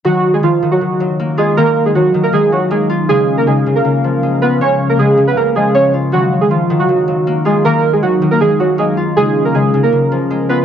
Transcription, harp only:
X:1
M:4/4
L:1/8
Q:1/4=158
K:Ebm
V:1 name="Harp" clef=bass
E,2 E, E, E, G, B, F | E,2 E, E, E, G, B, F | D,2 D, D, D, F, A, F | D,2 D, D, D, F, A, F |
E,2 E, E, E, G, B, F | E,2 E, E, E, G, B, F | D,2 D, D, D, F, A, F |]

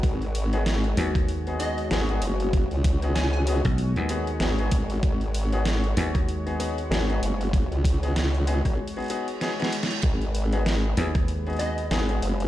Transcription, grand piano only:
X:1
M:4/4
L:1/16
Q:"Swing 16ths" 1/4=96
K:G#m
V:1 name="Grand piano"
z3 [B,DFG] z2 [B,DFG] z2 [B,DFG] [B,DFG] z [B,DFG] [B,DFG] z2 | z3 [B,DFG] z2 [B,DFG] z2 [B,DFG] [B,DFG] z [B,DFG] [B,DFG] z2 | z3 [B,DFG] z2 [B,DFG] z2 [B,DFG] [B,DFG] z [B,DFG] [B,DFG] z2 | z3 [B,DFG] z2 [B,DFG] z2 [B,DFG] [B,DFG] z [B,DFG] [B,DFG] z2 |
z3 [B,DFG] z2 [B,DFG] z2 [B,DFG] [B,DFG] z [B,DFG] [B,DFG] z2 |]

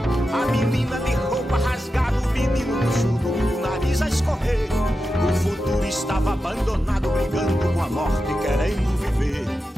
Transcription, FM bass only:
X:1
M:4/4
L:1/16
Q:1/4=103
K:Bbdor
V:1 name="FM bass" clef=bass
B,,,2 z B,, B,,2 z B,,, z2 D,,2 z D,, A,,, =A,,, | B,,,2 z B,, B,,2 z B,,, z2 D,,2 E,,2 =E,,,2 | F,,,2 z F,, F,,2 z F,,, z2 A,,,2 z A,,, E,,, =E,,, | F,,,2 z F,, F,,2 z F,,, z2 A,,,2 B,,,2 =A,,,2 |]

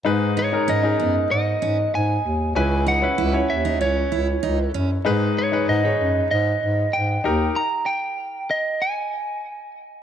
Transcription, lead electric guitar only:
X:1
M:4/4
L:1/8
Q:1/4=96
K:G#m
V:1 name="Lead electric guitar"
z c d2 d2 g2 | g f2 e c3 z | z c d2 d2 =g2 | a =g2 d ^g3 z |]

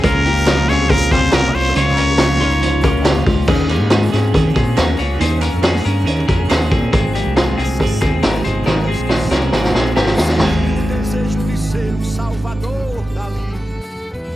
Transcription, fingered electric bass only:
X:1
M:4/4
L:1/16
Q:1/4=139
K:Ab
V:1 name="Fingered electric bass" clef=bass
D,,12 C,,2 C,,2 | D,,12- D,,2 D,,2 | E,,3 A,,3 A,,2 E,2 B,,2 E,,2 D,,2 | E,,3 F,,3 G,,2 E,,2 F,,2 E,,2 B,,2 |
A,,,3 C,,3 C,,2 A,,2 E,,2 A,,,2 G,,,2 | A,,,3 B,,,3 C,,2 A,,,2 B,,,2 A,,,2 E,,2 | A,,,16- | A,,,16 |]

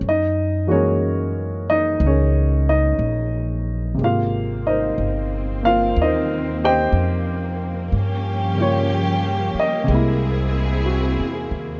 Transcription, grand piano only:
X:1
M:4/4
L:1/8
Q:"Swing" 1/4=61
K:Ab
V:1 name="Grand piano"
[Ee] [DABd]2 [Ee] [DABd] [Ee] z2 | [Ff] [EBce]2 [Ff] [EBce] [Gceg] z2 | z d2 e3 _G ^G |]
V:2 name="Grand piano"
z [_F,A,B,_G]6- [F,A,B,G] | [C,A,B,G]3 [B,CB]4- [B,CB] | z [D,G,B,F]3 [C,^G,B,=E]4 |]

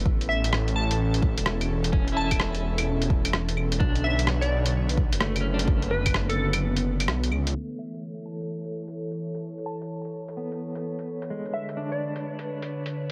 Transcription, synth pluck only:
X:1
M:4/4
L:1/16
Q:"Swing 16ths" 1/4=128
K:A
V:1 name="Synth pluck"
z2 e2 z2 a2 z8 | z2 a3 z8 z3 | z2 e2 z d2 z8 z | z2 B2 z A A z8 z |
z2 e2 z2 a2 z8 | z2 a3 z8 z3 | z2 e2 z d2 z8 z |]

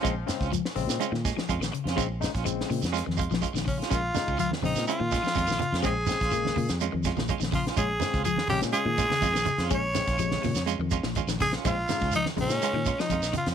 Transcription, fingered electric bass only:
X:1
M:4/4
L:1/16
Q:1/4=124
K:Bbm
V:1 name="Fingered electric bass" clef=bass
B,,,2 z D,,2 z B,,, B,, z B,,2 z F,, B,,, z F,, | B,,,3 B,,,3 B,, F,,2 F,,2 B,,, z B,,,3 | B,,,2 z D,,2 z B,,, B,, z B,,2 z F,, B,,, z F,, | B,,,3 B,,,3 B,, F,,2 F,,2 B,,, z B,,,3 |
B,,,2 z D,,2 z B,,, B,, z B,,2 z F,, B,,, z F,, | B,,,3 B,,,3 B,, F,,2 F,,2 B,,, z B,,,3 | B,,,2 z D,,2 z B,,, B,, z B,,2 z F,, B,,, z F,, |]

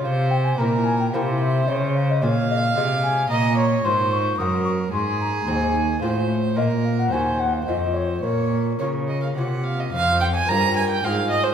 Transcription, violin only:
X:1
M:3/4
L:1/16
Q:1/4=110
K:Dblyd
V:1 name="Violin"
c4 B4 c4- | c4 f8 | [K:Bbm] e2 d2 c4 B4 | A8 c4 |
B4 c4 c4 | d4 d2 e f g2 f e | [K:Fm] f2 g a b2 a g f2 e c |]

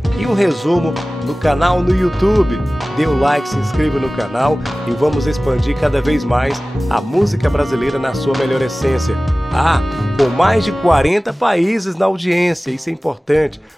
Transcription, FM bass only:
X:1
M:4/4
L:1/16
Q:1/4=65
K:G#m
V:1 name="FM bass" clef=bass
G,,, z4 z G,,,3 G,,, z C,, z B,,, z G,, | G,,, z4 z G,,,3 G,,, z C,, z B,,, z G,, | D,, z4 z D,,3 D,, z G,, z F,, z D,,, |]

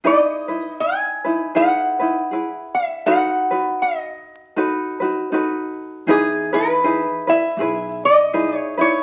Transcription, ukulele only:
X:1
M:4/4
L:1/8
Q:"Swing" 1/4=80
K:E
V:1 name="Ukulele"
[DEGB] [DEB]2 [DEB] [DEGB] [DEB] [EGB]2 | [DFAB] [DFB]3 [DFAB] [DFB] [DFAB]2 | [DEGB] [DEB] [DEGB] [EB] [EGB]2 [DEGB] [DEB] |]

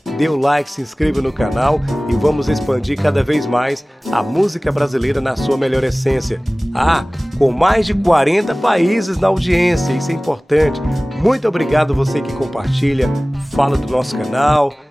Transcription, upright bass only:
X:1
M:4/4
L:1/8
Q:"Swing" 1/4=165
K:D
V:1 name="Upright bass" clef=bass
z4 z F, E, D, | (3C, D, C, B,, G,, F,, A,, ^G,, F,, | G,, B,, z6 | z C, B,, ^G,, A,, C, D, B,, |
=C, D, B,, A,, ^A,, D,, ^E,, A,, | (3B,, D, F, A, G, F, z3 | z2 C, B,, ^A,, C,2 z | z2 D, C, B,, D,2 z |
=C, _D, _B,,3 C,2 D,- | _D, z C, =D, B,,3 C, |]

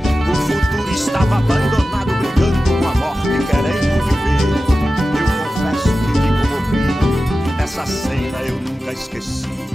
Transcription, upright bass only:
X:1
M:4/4
L:1/16
Q:"Swing 16ths" 1/4=103
K:D
V:1 name="Upright bass" clef=bass
D,,2 D,2 z4 A,,,2 F,,,2 z A,,2 z | E,,,2 E,,2 z4 G,,,2 E,,,2 z C,,2 z | D,,2 D,2 z4 A,,,2 F,,,2 z F,,,2 z | E,,,2 E,,2 z4 G,,,2 E,,,2 z G,,2 z |]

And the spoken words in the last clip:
O futuro estava abandonado, brigando com a morte, querendo viver. Eu confesso que me comovi, essa cena eu nunca esqueci.